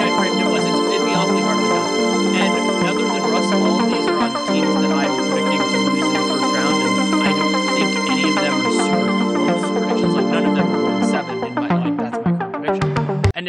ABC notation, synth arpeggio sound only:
X:1
M:4/4
L:1/16
Q:"Swing 16ths" 1/4=108
K:Gm
V:1 name="Synth arpeggio sound"
F, G, B, D F, D B, B, F, G, B, D F, D B, B, | F, G, B, D F, D B, B, F, G, F, B, B, F B, D | G, B C E G, E C C G, B C E G, E C C | G, B C E G, E C C G, B C E G, E B, B, |
F, G B, D F, D B, B, F, G B, D F, D B, B, | F, G B, D F, D B, B, F, G D G, G B, G, G |]